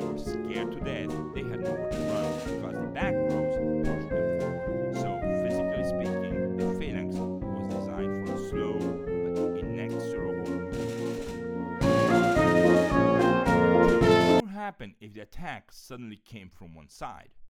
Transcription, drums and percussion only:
0.26 concert bass drum medium
0.54 snare soft
0.81 concert bass drum medium
1.09 snare soft
1.36 concert bass drum soft
1.64 snare soft
1.91 concert bass drum medium
1.91 snare soft
2.46 concert bass drum soft
2.46 snare soft
3.01 concert bass drum medium
3.29 snare soft
3.56 concert bass drum soft
3.84 snare soft
4.11 concert bass drum medium
4.39 snare soft
4.67 concert bass drum medium
4.94 snare soft
5.22 concert bass drum medium
5.49 snare soft
5.76 concert bass drum medium
6.04 snare soft
6.31 concert bass drum medium
6.59 snare soft
6.86 concert bass drum soft
7.14 snare soft
7.42 concert bass drum medium
7.69 snare soft
7.97 concert bass drum soft
8.25 snare soft
8.52 concert bass drum medium
8.79 snare soft
9.07 concert bass drum soft
9.35 snare soft
9.62 concert bass drum medium
9.90 snare soft
10.17 concert bass drum soft
10.45 snare soft
10.72 concert bass drum medium
10.72 snare soft
11.27 concert bass drum soft
11.27 snare soft
11.81 concert bass drum medium
11.81 snare medium
11.81 crash medium
12.36 concert bass drum medium
12.36 snare medium
12.91 concert bass drum medium
13.19 snare medium
13.46 concert bass drum medium
13.46 snare medium
13.87 snare medium
14.01 concert bass drum loud
14.01 snare medium
14.01 crash soft

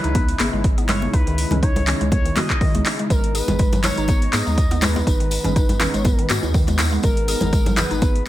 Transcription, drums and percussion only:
0.04 closed hi-hat soft
0.15 kick loud
0.15 closed hi-hat medium
0.15 high conga medium
0.28 closed hi-hat soft
0.40 clap medium
0.40 open hi-hat medium
0.40 high conga medium
0.64 kick loud
0.64 closed hi-hat medium
0.78 closed hi-hat soft
0.89 clap medium
0.89 open hi-hat medium
0.89 low conga loud
1.02 high conga medium
1.13 kick loud
1.13 closed hi-hat medium
1.27 closed hi-hat soft
1.38 open hi-hat medium
1.51 closed hi-hat soft
1.51 mid tom medium
1.51 high conga medium
1.51 low conga loud
1.63 kick loud
1.63 closed hi-hat medium
1.76 closed hi-hat soft
1.76 low conga loud
1.87 clap medium
1.87 open hi-hat medium
1.87 mid tom loud
1.87 high conga medium
2.01 closed hi-hat soft
2.12 kick loud
2.12 closed hi-hat medium
2.12 high conga loud
2.12 low conga loud
2.26 closed hi-hat soft
2.36 clap medium
2.36 open hi-hat medium
2.36 mid tom medium
2.36 high conga medium
2.36 low conga medium
2.50 kick medium
2.50 clap medium
2.50 closed hi-hat soft
2.61 kick loud
2.61 open hi-hat medium
2.75 closed hi-hat soft
2.75 high conga medium
2.86 clap medium
2.86 open hi-hat medium
2.99 closed hi-hat soft
3.10 kick loud
3.10 closed hi-hat medium
3.10 tambourine medium
3.24 closed hi-hat soft
3.35 open hi-hat medium
3.35 tambourine loud
3.48 closed hi-hat soft
3.48 mid tom medium
3.48 tambourine soft
3.48 djembe tone medium
3.48 low conga loud
3.59 kick loud
3.59 closed hi-hat medium
3.59 tambourine soft
3.73 closed hi-hat soft
3.73 tambourine soft
3.73 low conga loud
3.83 clap medium
3.83 open hi-hat medium
3.83 mid tom medium
3.83 tambourine medium
3.83 djembe slap loud
3.97 closed hi-hat soft
3.97 tambourine soft
4.08 kick loud
4.08 closed hi-hat medium
4.08 tambourine medium
4.08 high conga medium
4.22 closed hi-hat soft
4.33 clap medium
4.33 open hi-hat loud
4.33 tambourine medium
4.33 high conga medium
4.47 tambourine soft
4.58 kick loud
4.58 closed hi-hat medium
4.58 tambourine soft
4.71 closed hi-hat soft
4.71 tambourine soft
4.71 djembe slap medium
4.82 clap medium
4.82 open hi-hat medium
4.82 tambourine medium
4.82 djembe tone medium
4.82 low conga loud
4.95 tambourine soft
4.95 djembe slap medium
4.95 high conga medium
4.95 djembe tone medium
5.07 kick loud
5.07 closed hi-hat medium
5.07 tambourine medium
5.20 closed hi-hat soft
5.31 open hi-hat loud
5.31 tambourine medium
5.44 closed hi-hat soft
5.44 mid tom medium
5.44 tambourine soft
5.44 low conga loud
5.56 kick loud
5.56 closed hi-hat medium
5.56 tambourine medium
5.69 closed hi-hat soft
5.69 tambourine soft
5.69 low conga loud
5.80 clap medium
5.80 open hi-hat medium
5.80 mid tom medium
5.80 tambourine medium
5.80 djembe slap loud
5.94 closed hi-hat soft
5.94 tambourine soft
6.05 kick loud
6.05 closed hi-hat medium
6.05 tambourine medium
6.05 djembe tone loud
6.05 high conga loud
6.05 low conga loud
6.19 closed hi-hat soft
6.30 clap medium
6.30 open hi-hat medium
6.30 tambourine medium
6.30 high conga medium
6.43 tambourine soft
6.43 djembe tone loud
6.54 kick loud
6.54 open hi-hat medium
6.54 tambourine medium
6.67 closed hi-hat soft
6.67 tambourine soft
6.67 djembe slap medium
6.67 high conga medium
6.67 djembe tone medium
6.78 clap medium
6.78 open hi-hat loud
6.78 tambourine loud
6.78 djembe slap loud
6.78 djembe tone medium
6.93 tambourine soft
7.03 kick loud
7.03 closed hi-hat medium
7.03 tambourine medium
7.17 closed hi-hat soft
7.28 open hi-hat medium
7.28 tambourine medium
7.41 closed hi-hat soft
7.41 mid tom medium
7.41 tambourine soft
7.41 djembe tone medium
7.41 low conga loud
7.53 kick loud
7.53 closed hi-hat medium
7.53 tambourine medium
7.66 closed hi-hat soft
7.66 tambourine soft
7.66 low conga loud
7.77 clap loud
7.77 open hi-hat medium
7.77 mid tom medium
7.77 tambourine loud
7.77 djembe slap loud
7.91 closed hi-hat soft
7.91 tambourine soft
8.02 kick loud
8.02 closed hi-hat medium
8.02 tambourine medium
8.02 high conga loud
8.16 closed hi-hat soft

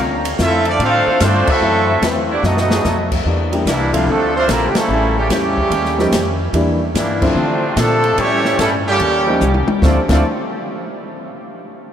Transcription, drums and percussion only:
0.25 ride medium
0.39 snare medium
0.39 hi-hat pedal medium
0.65 ride medium
0.80 ride medium
1.20 snare medium
1.20 hi-hat pedal medium
1.20 ride medium
1.47 kick loud
1.47 crash medium
2.02 snare medium
2.02 hi-hat pedal medium
2.02 ride medium
2.43 snare medium
2.57 snare medium
2.71 snare loud
2.85 snare medium
2.85 hi-hat pedal medium
3.12 kick medium
3.12 crash medium
3.53 ride medium
3.67 snare medium
3.67 hi-hat pedal medium
3.67 ride medium
3.94 kick medium
3.94 ride medium
4.49 snare medium
4.49 hi-hat pedal medium
4.49 ride medium
4.75 snare loud
4.75 ride medium
5.30 snare medium
5.30 hi-hat pedal medium
5.30 ride medium
5.58 kick medium
5.71 ride medium
5.85 snare soft
5.99 snare medium
6.12 snare medium
6.12 hi-hat pedal medium
6.12 ride medium
6.54 ride medium
6.95 snare medium
6.95 hi-hat pedal medium
6.95 ride medium
7.22 kick loud
7.22 crash medium
7.77 snare medium
7.77 hi-hat pedal medium
7.77 ride medium
8.04 ride medium
8.18 ride medium
8.45 snare medium
8.59 snare medium
8.59 hi-hat pedal medium
8.59 ride medium
9.00 ride medium
9.41 hi-hat pedal medium
9.41 high tom medium
9.54 high tom medium
9.68 high tom loud
9.82 kick loud
9.82 snare medium
10.09 kick medium
10.09 snare medium
10.09 crash medium

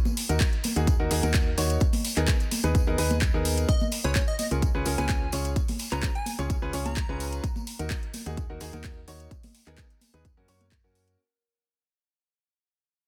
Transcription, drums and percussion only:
0.05 tambourine soft
0.05 high conga loud
0.17 open hi-hat loud
0.17 tambourine medium
0.29 closed hi-hat medium
0.29 tambourine soft
0.40 kick loud
0.40 clap loud
0.40 closed hi-hat medium
0.40 tambourine medium
0.53 closed hi-hat soft
0.64 open hi-hat loud
0.64 tambourine medium
0.64 high conga medium
0.76 closed hi-hat medium
0.76 tambourine soft
0.87 kick loud
0.87 closed hi-hat medium
0.87 tambourine medium
1.11 open hi-hat loud
1.11 tambourine medium
1.23 closed hi-hat medium
1.23 tambourine soft
1.23 high conga medium
1.34 kick loud
1.34 clap loud
1.34 closed hi-hat medium
1.58 open hi-hat loud
1.58 tambourine medium
1.70 closed hi-hat medium
1.70 tambourine soft
1.80 kick loud
1.80 closed hi-hat medium
1.80 tambourine soft
1.93 open hi-hat medium
1.93 tambourine soft
1.93 high conga loud
2.05 open hi-hat loud
2.05 tambourine medium
2.17 clap soft
2.17 closed hi-hat medium
2.17 tambourine soft
2.28 kick loud
2.28 clap loud
2.28 closed hi-hat medium
2.28 tambourine medium
2.40 closed hi-hat soft
2.40 tambourine soft
2.51 open hi-hat loud
2.51 tambourine loud
2.51 high conga medium
2.64 closed hi-hat soft
2.64 tambourine soft
2.75 kick loud
2.75 closed hi-hat medium
2.75 tambourine medium
2.98 open hi-hat loud
2.98 tambourine medium
3.11 closed hi-hat soft
3.11 tambourine soft
3.11 high conga medium
3.21 kick loud
3.21 clap loud
3.21 closed hi-hat medium
3.21 tambourine medium
3.45 open hi-hat loud
3.45 tambourine medium
3.57 closed hi-hat medium
3.57 tambourine soft
3.69 kick loud
3.69 closed hi-hat medium
3.69 tambourine medium
3.80 tambourine soft
3.80 high conga medium
3.92 open hi-hat loud
3.92 tambourine medium
4.04 closed hi-hat medium
4.04 tambourine soft
4.15 kick loud
4.15 clap loud
4.15 closed hi-hat medium
4.15 tambourine medium
4.28 closed hi-hat soft
4.39 open hi-hat loud
4.39 tambourine loud
4.39 high conga medium
4.51 closed hi-hat medium
4.51 tambourine soft
4.62 kick loud
4.62 closed hi-hat medium
4.62 tambourine medium
4.85 open hi-hat loud
4.85 tambourine loud
4.98 closed hi-hat medium
4.98 tambourine soft
4.98 high conga medium
5.09 kick loud
5.09 clap loud
5.09 closed hi-hat medium
5.09 tambourine medium
5.32 open hi-hat loud
5.32 tambourine medium
5.44 closed hi-hat medium
5.44 tambourine soft
5.56 kick loud
5.56 closed hi-hat medium
5.56 tambourine soft
5.68 open hi-hat medium
5.68 tambourine soft
5.68 high conga loud
5.79 open hi-hat loud
5.79 tambourine medium
5.92 clap soft
5.92 closed hi-hat medium
5.92 tambourine soft
6.03 kick loud
6.03 clap loud
6.03 closed hi-hat medium
6.03 tambourine medium
6.15 closed hi-hat soft
6.26 open hi-hat loud
6.26 tambourine medium
6.26 high conga medium
6.39 closed hi-hat medium
6.39 tambourine soft
6.50 kick loud
6.50 closed hi-hat medium
6.50 tambourine medium
6.73 open hi-hat loud
6.73 tambourine medium
6.86 closed hi-hat medium
6.86 tambourine soft
6.86 high conga medium
6.97 kick loud
6.97 clap loud
6.97 closed hi-hat medium
6.97 tambourine soft
7.20 open hi-hat loud
7.20 tambourine medium
7.32 closed hi-hat medium
7.32 tambourine soft
7.43 kick loud
7.43 closed hi-hat medium
7.43 tambourine soft
7.56 tambourine soft
7.56 high conga medium
7.67 open hi-hat loud
7.67 tambourine loud
7.79 closed hi-hat medium
7.79 tambourine soft
7.90 kick loud
7.90 clap loud
7.90 closed hi-hat medium
7.90 tambourine medium
8.03 closed hi-hat soft
8.13 open hi-hat loud
8.13 tambourine medium
8.13 high conga medium
8.26 closed hi-hat medium
8.26 tambourine soft
8.37 kick loud
8.37 closed hi-hat medium
8.37 tambourine soft
8.60 open hi-hat loud
8.60 tambourine medium
8.73 closed hi-hat medium
8.73 tambourine soft
8.73 high conga medium
8.84 kick loud
8.84 clap loud
8.84 closed hi-hat medium
8.84 tambourine medium
9.08 open hi-hat loud
9.08 tambourine medium
9.20 closed hi-hat medium
9.20 tambourine soft
9.31 kick loud
9.31 closed hi-hat medium
9.31 tambourine soft
9.43 open hi-hat medium
9.43 tambourine soft
9.43 high conga loud
9.54 open hi-hat loud
9.54 tambourine medium
9.67 clap soft
9.67 closed hi-hat medium
9.78 kick loud
9.78 clap loud
9.78 closed hi-hat medium
9.78 tambourine medium
9.90 closed hi-hat soft
10.01 open hi-hat loud
10.01 tambourine medium
10.01 high conga medium
10.13 closed hi-hat medium
10.13 tambourine soft
10.25 kick loud
10.25 closed hi-hat medium
10.25 tambourine soft
10.48 open hi-hat loud
10.48 tambourine loud
10.61 closed hi-hat medium
10.61 tambourine soft
10.61 high conga loud
10.70 kick loud
10.70 clap loud
10.70 closed hi-hat medium
10.70 tambourine soft
10.85 tambourine soft
10.95 open hi-hat loud
10.95 tambourine medium
11.06 closed hi-hat medium
11.06 tambourine soft

